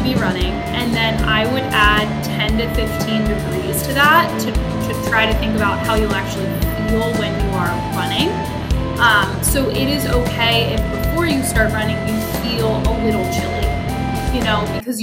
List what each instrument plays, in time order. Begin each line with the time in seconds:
Already playing: clean electric guitar G2 D3 G3 B3 D4 G4, distorted electric guitar G2 D3 G3, twelve-string acoustic guitar D4 G4, analog synth pad G4 B4 D5 B5, flute G5
0.14 picked electric bass C2, distorted electric guitar D3 G3, twelve-string acoustic guitar D4, snare
0.29 snare
0.40 picked electric bass D2, distorted electric guitar D3 A3 D4, clean electric guitar D3 F3 A3 D4, flute F5, kick, closed hi-hat
0.44 clean electric guitar E4
0.66 twelve-string acoustic guitar A3, closed hi-hat
0.80 closed hi-hat
0.91 picked electric bass D2, distorted electric guitar D3 A3 D4, twelve-string acoustic guitar F3, flute F5, snare, closed hi-hat
1.18 clean electric guitar A3 D4 E4, kick, closed hi-hat
1.43 picked electric bass A2, clean electric guitar F3 A3, flute G5, closed hi-hat
1.47 clean electric guitar D4 E4
1.69 picked electric bass D2, distorted electric guitar D3 A3 D4, clean electric guitar D4 E4, closed hi-hat
1.74 clean electric guitar A3
1.84 kick, closed hi-hat
1.95 picked electric bass D2, distorted electric guitar D3 A3 D4, clean electric guitar F3 A3 D4, flute F5, snare, closed hi-hat
1.99 clean electric guitar E4
2.21 picked electric bass D2, twelve-string acoustic guitar F3, clean electric guitar A3 D4 E4, distorted electric guitar D4, closed hi-hat
2.26 distorted electric guitar A3
2.47 picked electric bass D2, clean electric guitar D3 F3 A3 D4 E4, distorted electric guitar D3 A3, flute E5, kick, closed hi-hat
2.52 distorted electric guitar D4
2.74 picked electric bass D2, twelve-string acoustic guitar A3, kick, closed hi-hat
2.87 closed hi-hat
2.98 picked electric bass D2, distorted electric guitar D3 A3, twelve-string acoustic guitar F3, snare, closed hi-hat
3.03 distorted electric guitar D4
3.25 picked electric bass D2, clean electric guitar A3 D4 E4, kick, closed hi-hat
3.39 closed hi-hat
3.51 picked electric bass D2, clean electric guitar F3 A3 D4 E4, flute D5, closed hi-hat
3.76 picked electric bass D2, distorted electric guitar D3 A3 D4, clean electric guitar D4 E4, closed hi-hat
3.81 clean electric guitar A3
3.91 closed hi-hat
4.02 picked electric bass A2, distorted electric guitar D3 A3 D4, clean electric guitar F3 A3 D4 E4, snare, closed hi-hat
4.28 picked electric bass A2, twelve-string acoustic guitar F3, distorted electric guitar A3 D4, clean electric guitar A3 D4 E4, closed hi-hat
4.54 picked electric bass A1, clean electric guitar A2 E3 B3 C4 E4, distorted electric guitar A2 E3 A3, flute C5, kick, closed hi-hat
4.69 snare
4.81 closed hi-hat
4.93 closed hi-hat
5.06 picked electric bass A1, distorted electric guitar A2 E3 A3, twelve-string acoustic guitar E3, snare, closed hi-hat
5.31 clean electric guitar B3 C4 E4, flute D5, kick, closed hi-hat
5.57 picked electric bass E2, clean electric guitar E3 B3 C4 E4, flute E5, closed hi-hat
5.83 picked electric bass A1, distorted electric guitar A2 E3 A3, clean electric guitar B3 C4 E4, closed hi-hat
5.97 kick, closed hi-hat
6.09 picked electric bass A1, distorted electric guitar A2 E3 A3, clean electric guitar E3 B3 C4 E4, snare, closed hi-hat
6.35 picked electric bass A1, twelve-string acoustic guitar E3, distorted electric guitar E3 A3, clean electric guitar B3 E4, flute D5, closed hi-hat
6.39 clean electric guitar C4
6.61 picked electric bass A1, distorted electric guitar A2 E3 A3, clean electric guitar A2 E3 B3 C4, flute E5, kick, closed hi-hat
6.65 clean electric guitar E4
6.88 picked electric bass A1, kick, closed hi-hat
7.01 closed hi-hat
7.13 picked electric bass A1, distorted electric guitar A2 E3 A3, twelve-string acoustic guitar E3, snare, closed hi-hat
7.39 picked electric bass A1, clean electric guitar B3 C4 E4, flute G5, kick, closed hi-hat
7.53 closed hi-hat
7.65 picked electric bass A1, clean electric guitar E3 B3 C4 E4, flute A5, closed hi-hat
7.91 picked electric bass A1, distorted electric guitar A2 E3 A3, clean electric guitar B3 E4, flute G5, closed hi-hat
7.95 clean electric guitar C4
8.06 closed hi-hat
8.17 picked electric bass E2, distorted electric guitar A2 E3 A3, clean electric guitar E3 B3 C4 E4, flute A5, snare, closed hi-hat
8.43 picked electric bass E1, twelve-string acoustic guitar E3, distorted electric guitar E3 A3, clean electric guitar B3 C4 E4, closed hi-hat
8.69 picked electric bass F1, distorted electric guitar F2 C3 F3, clean electric guitar F3 A3 C4 E4, flute C5, kick, closed hi-hat
8.96 twelve-string acoustic guitar A3, closed hi-hat
9.09 closed hi-hat
9.21 picked electric bass F1, distorted electric guitar F2 C3 F3, snare, closed hi-hat
9.47 clean electric guitar A3 C4 E4, kick, closed hi-hat
9.72 picked electric bass C2, clean electric guitar F3 A3 C4, flute E5, closed hi-hat
9.77 clean electric guitar E4
9.99 picked electric bass F1, distorted electric guitar F2 C3 F3, clean electric guitar A3 C4 E4, closed hi-hat
10.13 kick, closed hi-hat
10.24 picked electric bass F1, distorted electric guitar F2 C3 F3, clean electric guitar F3 A3 C4 E4, snare, closed hi-hat
10.50 picked electric bass F1, distorted electric guitar C3 F3, clean electric guitar A3 C4 E4, flute D5, closed hi-hat
10.76 picked electric bass F1, distorted electric guitar F2 C3 F3, clean electric guitar F3 A3 C4 E4, flute E5, kick, closed hi-hat
10.92 snare
11.03 picked electric bass F1, twelve-string acoustic guitar A3, kick, closed hi-hat
11.17 closed hi-hat
11.28 picked electric bass F1, distorted electric guitar F2 C3 F3, flute E5, snare, closed hi-hat
11.39 flute F5
11.55 picked electric bass F1, clean electric guitar A3 C4 E4, kick, closed hi-hat
11.69 closed hi-hat
11.80 picked electric bass F1, clean electric guitar F3 A3 C4, flute E5, closed hi-hat
11.84 clean electric guitar E4
12.05 picked electric bass F1, distorted electric guitar F2 C3 F3, clean electric guitar C4 E4, closed hi-hat
12.10 clean electric guitar A3
12.20 closed hi-hat
12.30 picked electric bass C2, distorted electric guitar F2 C3, clean electric guitar F3 A3, snare, closed hi-hat
12.35 distorted electric guitar F3, clean electric guitar C4 E4
12.58 picked electric bass C2, distorted electric guitar C3 F3, clean electric guitar C4 E4, closed hi-hat
12.63 clean electric guitar A3
12.84 picked electric bass F1, distorted electric guitar F2 C3 F3, clean electric guitar F3 A3 C4 E4, flute F5, kick, closed hi-hat
13.11 twelve-string acoustic guitar A3, closed hi-hat
13.24 closed hi-hat
13.35 picked electric bass F1, distorted electric guitar F2 C3 F3, snare, closed hi-hat
13.62 clean electric guitar A3 C4 E4, kick, closed hi-hat
13.87 picked electric bass C2, clean electric guitar F3 A3 C4, flute G5, closed hi-hat
13.91 clean electric guitar E4
14.13 picked electric bass F1, distorted electric guitar F2 C3 F3, clean electric guitar A3 C4 E4, closed hi-hat
14.27 kick, closed hi-hat
14.38 picked electric bass F1, distorted electric guitar F2 C3 F3, clean electric guitar F3 A3 C4, flute F5, snare, closed hi-hat
14.43 clean electric guitar E4
14.65 picked electric bass F1, distorted electric guitar C3 F3, clean electric guitar A3 C4 E4, flute E5, closed hi-hat